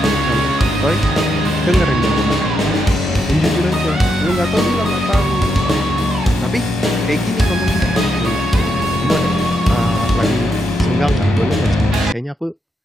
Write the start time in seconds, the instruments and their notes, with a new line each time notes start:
Already playing: picked electric bass C#2
0.03 distorted electric guitar C#3 G#3 C#4 F4, lead electric guitar C#5, snare, open hi-hat
0.31 distorted electric guitar C#3 G#3 C#4 F4, open hi-hat
0.59 picked electric bass G#1, distorted electric guitar G#2 C#3 G#3 C#4 D#4, overdriven electric guitar D#3, lead electric guitar D#5, kick, open hi-hat
0.88 picked electric bass G#1, distorted electric guitar G#2 C#3 G#3 C#4 D#4, overdriven electric guitar D#3, open hi-hat
1.02 picked electric bass D#2, kick
1.16 distorted electric guitar G#2 C#3 G#3 C#4 D#4, overdriven electric guitar D#3, lead electric guitar D#5, snare, open hi-hat
1.45 distorted electric guitar G#2 C#3 G#3 C#4 D#4, overdriven electric guitar D#3, lead electric guitar C5, open hi-hat
1.72 picked electric bass C#2, distorted electric guitar G#2 C#3 G#3 C#4 D#4, overdriven electric guitar D#3, lead electric guitar C#5, kick, snare
2.00 distorted electric guitar G#2 C#3 G#3 C#4 D#4, overdriven electric guitar D#3, snare
2.16 snare
2.29 distorted electric guitar G#2 C#3 G#3 C#4 D#4, overdriven electric guitar D#3, snare
2.45 picked electric bass A#1
2.58 picked electric bass G#1, distorted electric guitar G#2 C#3 G#3 C#4 D#4, overdriven electric guitar D#3, snare
2.74 picked electric bass F#1, snare
2.87 picked electric bass F#1, distorted electric guitar F#3 A#3 C#4 F#4, kick, crash
3.15 picked electric bass F#1, distorted electric guitar F#3 A#3 C#4 F#4, kick, open hi-hat
3.30 picked electric bass D#2, kick
3.43 distorted electric guitar F#3 A#3 C#4 F#4, snare, open hi-hat
3.70 distorted electric guitar F#3 A#3 C#4 F#4, lead electric guitar D#5, open hi-hat
3.88 lead electric guitar F#5
4.00 picked electric bass F#1, distorted electric guitar F#3 A#3 C#4 F#4, kick, open hi-hat
4.28 distorted electric guitar F#3 A#3 C#4 F#4, lead electric guitar E5, open hi-hat
4.44 lead electric guitar D#5
4.56 distorted electric guitar F#3 A#3 C#4 F#4, lead electric guitar C#5, snare, open hi-hat
4.84 distorted electric guitar F#3 A#3 C#4 F#4, lead electric guitar D#5, snare, open hi-hat
5.00 snare
5.12 picked electric bass C#2, distorted electric guitar F#3 A#3 C#4 F#4, lead electric guitar C#5, kick, open hi-hat
5.42 picked electric bass F#1, distorted electric guitar F#3 A#3 C#4 F#4, kick, open hi-hat
5.56 picked electric bass C#2, kick, snare
5.69 distorted electric guitar F#3 A#3 C#4 F#4, snare, open hi-hat
5.98 distorted electric guitar F#3 A#3 C#4 F#4, open hi-hat
6.26 picked electric bass A#1, distorted electric guitar F#3 A#3 C#4 F#4, kick, open hi-hat
6.55 distorted electric guitar F#3 A#3 C#4 F#4, open hi-hat
6.83 distorted electric guitar F#3 A#3 C#4 F#4, snare, open hi-hat
7.11 distorted electric guitar F#3 A#3 C#4 F#4, open hi-hat
7.40 picked electric bass F1, distorted electric guitar F3 G#3 C#4 F4, lead electric guitar G#5, kick, open hi-hat
7.68 picked electric bass F1, distorted electric guitar F3 G#3 C#4 F4, kick, open hi-hat
7.82 picked electric bass C2, kick
7.96 distorted electric guitar F3 G#3 C#4 F4, lead electric guitar D#5, snare, open hi-hat
8.25 distorted electric guitar F3 G#3 C#4 F4, lead electric guitar C#5, open hi-hat
8.53 picked electric bass F1, distorted electric guitar F3 G#3 C#4 F4, lead electric guitar C#5, kick, open hi-hat
8.82 distorted electric guitar F3 G#3 C#4 F4, open hi-hat
9.10 distorted electric guitar F3 G#3 C#4 F4, snare, open hi-hat
9.38 distorted electric guitar F3 G#3 C#4 F4, snare, open hi-hat
9.66 picked electric bass G#1, distorted electric guitar F3 G#3 C#4 F4, kick, open hi-hat
9.95 picked electric bass F1, distorted electric guitar F3 G#3 C#4 F4, open hi-hat
10.09 picked electric bass G#1, kick, snare
10.23 distorted electric guitar F3 G#3 C#4 F4, snare, open hi-hat
10.52 distorted electric guitar F3 G#3 C#4 F4, open hi-hat
10.80 picked electric bass F1, distorted electric guitar F3 G#3 C#4 F4, kick
10.94 high tom
11.08 distorted electric guitar F3 G#3 C#4 F4, kick
11.22 mid tom
11.36 distorted electric guitar F3 G#3 C#4 F4, mid tom
11.51 snare
11.64 picked electric bass G#1, distorted electric guitar G#2 D#3 G#3 C4 D#4, floor tom
11.80 floor tom
11.92 distorted electric guitar G#2 D#3 G#3 C4 D#4, lead electric guitar G#4, crash
12.07 lead electric guitar B4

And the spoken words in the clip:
jangan sotoy dengerin dia ngomong apa dan jujur aja lu nggak tahu bilang nggak tahu. Tapi kayak gini ngomongnya. Boleh kamu ada eh, lagi senggang nggak? Boleh nggak ceritain? Kayaknya aku